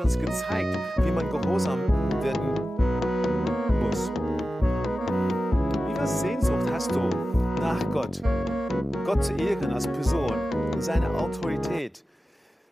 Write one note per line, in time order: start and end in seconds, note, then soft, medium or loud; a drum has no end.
0.04 0.30 B1 medium
0.04 0.29 B4 medium
0.04 davul low loud
0.17 davul high soft
0.27 0.39 F#3 medium
0.27 0.37 D#4 medium
0.27 0.96 D#5 loud
0.27 davul high medium
0.40 davul high soft
0.50 0.75 F#2 loud
0.50 davul high medium
0.64 davul high soft
0.74 0.85 F#3 soft
0.74 0.83 D#4 medium
0.74 davul high medium
0.88 davul high soft
0.96 1.21 B1 medium
0.96 1.90 F#3 medium
0.96 1.19 F#3 loud
0.96 1.91 D#4 medium
0.96 1.18 C#5 loud
0.96 davul low loud
1.20 1.30 G#3 medium
1.20 1.31 B4 loud
1.20 davul high medium
1.33 1.46 A#3 medium
1.33 1.44 C#5 medium
1.41 1.67 F#2 medium
1.41 1.67 F#3 medium
1.41 1.68 B4 loud
1.41 davul high medium
1.66 1.88 F#3 medium
1.66 1.88 A#4 loud
1.66 davul high medium
1.88 2.13 C#2 medium
1.88 2.13 E3 medium
1.88 2.79 G#3 medium
1.88 2.79 E4 medium
1.88 2.12 G#4 loud
1.88 davul low loud
2.10 2.25 D#3 medium
2.10 2.23 F#4 loud
2.10 davul high medium
2.22 2.33 E3 medium
2.22 2.31 G#4 loud
2.32 2.58 G#1 medium
2.32 2.66 E3 medium
2.32 2.65 G#4 loud
2.32 davul high medium
2.56 davul high medium
2.78 3.04 B1 medium
2.78 3.00 F#3 loud
2.78 3.66 B3 medium
2.78 3.66 D#4 medium
2.78 2.99 B4 loud
2.78 davul low loud
3.00 3.49 F#3 loud
3.00 3.47 B4 loud
3.00 davul high medium
3.24 3.50 D#2 medium
3.24 davul high medium
3.45 3.72 A#3 medium
3.45 3.71 C#5 loud
3.45 davul high medium
3.69 3.95 G#1 loud
3.69 3.97 G#3 loud
3.69 4.42 B3 medium
3.69 4.41 D#4 medium
3.69 3.96 B4 loud
3.69 davul low loud
3.82 davul high soft
3.92 4.09 F#3 medium
3.92 4.06 A#4 loud
3.92 davul high medium
4.04 4.21 G#3 medium
4.04 4.18 B4 medium
4.04 davul high soft
4.15 4.40 D#2 medium
4.15 4.61 G#4 medium
4.15 davul high medium
4.20 4.62 D#3 medium
4.28 davul high soft
4.39 davul high medium
4.60 4.86 B1 loud
4.60 4.89 F#3 medium
4.60 5.54 B3 medium
4.60 5.53 D#4 medium
4.60 4.87 C#5 loud
4.60 davul low loud
4.84 4.97 G#3 medium
4.84 4.96 B4 loud
4.84 davul high medium
4.97 5.12 A#3 medium
4.97 5.10 C#5 medium
5.06 5.31 F#2 medium
5.06 5.33 B4 loud
5.06 davul high medium
5.10 5.32 F#3 medium
5.30 5.56 F#3 medium
5.30 5.54 A#4 medium
5.30 davul high medium
5.52 5.78 C#2 medium
5.52 5.80 E3 medium
5.52 6.45 C#4 medium
5.52 6.43 E4 medium
5.52 5.77 G#4 medium
5.52 davul low loud
5.74 5.90 F#4 medium
5.74 davul high medium
5.78 5.91 D#3 medium
5.88 5.98 E3 medium
5.88 5.97 G#4 medium
5.96 6.23 G#1 medium
5.96 6.30 E3 medium
5.96 6.30 G#4 medium
5.96 davul high medium
6.42 6.68 B1 medium
6.42 6.69 F#3 loud
6.42 7.34 B3 medium
6.42 7.30 D#4 medium
6.42 6.67 C#5 loud
6.42 davul low loud
6.65 6.81 G#3 medium
6.65 6.80 B4 loud
6.65 davul high medium
6.78 6.91 A#3 medium
6.78 6.89 C#5 medium
6.88 7.14 F#2 medium
6.88 7.13 F#3 medium
6.88 7.13 B4 medium
6.88 davul high medium
7.11 7.25 E3 medium
7.11 7.25 G#4 loud
7.11 davul high medium
7.23 7.34 F#3 medium
7.23 7.33 A#4 medium
7.33 7.46 B1 medium
7.33 7.98 F#3 medium
7.33 8.05 B3 medium
7.33 8.05 D#4 medium
7.33 7.97 B4 medium
7.33 davul low loud
7.57 7.77 A#1 loud
7.57 davul high medium
7.70 davul high soft
7.80 8.00 G#1 medium
7.80 davul high medium
8.02 8.22 F#1 medium
8.02 davul high medium
8.23 8.49 F#1 medium
8.23 8.44 A#3 loud
8.23 8.34 A#3 medium
8.23 8.34 C#4 medium
8.23 8.46 C#5 loud
8.23 davul low medium
8.45 8.67 A#3 medium
8.45 8.57 A#3 medium
8.45 8.57 C#4 soft
8.45 davul high medium
8.49 8.69 C#5 loud
8.69 8.95 C#2 loud
8.69 8.80 F#3 medium
8.69 8.79 A#3 medium
8.69 8.79 C#4 medium
8.69 8.80 B4 loud
8.69 davul high medium
8.92 9.15 F#3 medium
8.92 9.04 A#3 soft
8.92 9.02 C#4 medium
8.92 9.16 A#4 loud
8.92 davul high medium
9.14 9.40 F#1 medium
9.14 9.37 C#3 medium
9.14 9.26 A#3 medium
9.14 9.26 C#4 medium
9.14 9.37 G#4 loud
9.14 davul low medium
9.39 9.63 F#3 medium
9.39 9.48 A#3 medium
9.39 9.48 C#4 medium
9.39 9.62 A#4 medium
9.39 davul high medium
9.61 9.86 C#2 loud
9.61 10.07 C#3 medium
9.61 9.70 A#3 medium
9.61 9.70 C#4 medium
9.61 10.08 F#4 medium
9.61 davul high medium
9.84 9.93 A#3 medium
9.84 9.93 C#4 medium
9.84 davul high medium
10.05 10.31 G#1 medium
10.05 10.29 G#3 medium
10.05 10.15 B3 medium
10.05 10.15 D#4 medium
10.05 10.29 C#5 medium
10.05 davul low medium
10.28 10.55 A#3 medium
10.28 10.38 B3 medium
10.28 10.38 D#4 medium
10.28 10.53 C#5 loud
10.28 davul high medium
10.51 10.77 D#2 loud
10.51 10.78 G#3 medium
10.51 10.60 B3 medium
10.51 10.61 D#4 medium
10.51 10.76 B4 loud
10.51 davul high medium
10.73 11.02 F#3 medium
10.73 10.83 B3 medium
10.73 10.83 D#4 medium
10.73 10.99 A#4 medium
10.73 davul high medium
10.95 11.22 G#1 medium
10.95 11.06 B3 medium
10.95 11.06 D#4 medium
10.95 11.21 B4 loud
10.95 davul low loud
11.00 11.22 G#3 medium
11.19 11.36 F#3 medium
11.19 11.29 B3 medium
11.19 11.29 D#4 medium
11.19 11.36 A#4 medium
11.19 davul high medium
11.36 11.45 F#3 soft
11.36 11.44 A#4 medium
11.42 11.67 C#2 medium
11.42 11.79 D#3 medium
11.42 11.52 B3 medium
11.42 11.52 D#4 medium
11.42 11.79 G#4 loud
11.42 davul high medium
11.65 11.75 B3 soft
11.65 11.74 D#4 medium
11.65 davul high medium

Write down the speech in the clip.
uns gezeigt, wie man gehorsam werden muss. Wie viel Sehnsucht hast du nach Gott? Gott zu ehren als Person, in seiner Autorität.